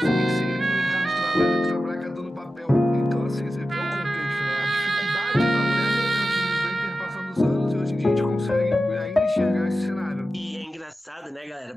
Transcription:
0.02 D#3 F#3 A#3 C5
0.06 C3 F#4
0.60 C#5
1.05 D#5
1.35 D#3 F3 A3
1.39 C4 F4
2.69 C#3 F3 G#3
2.74 A#3 F4
3.71 F4
4.05 G#4
5.34 C#3 F3 G#3 A#3 A#4
5.40 F4
7.36 C3 F3 G#3 A#3 D#4
7.43 C#3
8.04 A#2 G#3 C#4 G#4
8.49 C5
8.72 C#5
9.16 D#5
9.36 G2 F3 B3

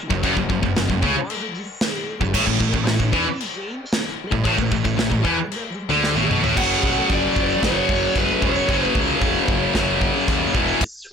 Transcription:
0.10 F#1 F#2, kick
0.23 F#1 F#2, kick, china
0.37 F#1 F#2, kick
0.49 F#1 F#2, kick
0.62 F#1 F#2, kick
0.76 F#1 F#2, snare, china
0.88 F#1 F#2, kick
1.03 C#2 C#3, kick
1.30 china
1.81 snare, china
2.20 F#1 F#2, kick
2.34 A1 A2, kick, crash, china
2.47 A1 A2, kick
2.59 A1 A2, kick
2.73 A1 A2, kick
2.85 A1 A2, snare, china
2.99 A1 A2, kick
3.13 E2 E3, kick
3.40 china
3.93 snare, china
4.32 A1 A2, kick
4.44 A1 A2, kick, china
4.58 A1 A2, kick
4.71 A1 A2, kick
4.84 A1 A2, kick
4.96 A1 A2, snare, china
5.10 A1 A2, kick
5.23 E2 E3, kick
5.52 china
5.89 D2 D3
6.04 snare
6.15 A1 A2, high tom
6.28 B1 B2, mid tom
6.42 A1 A2, floor tom
6.55 F#1 F#2 C#3 F#3 F#5, kick, crash, china
6.83 B1, kick
7.09 F#1 D5, kick, china
7.36 F#1, kick
7.63 F#1 F#2 C#3 F#3 C#5, kick, snare, china
7.89 F#1, kick
8.16 F#1 B4, kick, china
8.41 E1 F#2 C#3 F#3 C#5, kick
8.69 F#1 F#2 C#3 F#3, kick, china
8.95 C#2, kick
9.21 E1, kick, china
9.48 F#1, kick
9.74 F#1 F#2 C#3 F#3, kick, snare, china
10.01 kick
10.28 D#2, kick, china
10.54 E1 E2 B2 E3, kick
10.81 E1, kick, china, crash

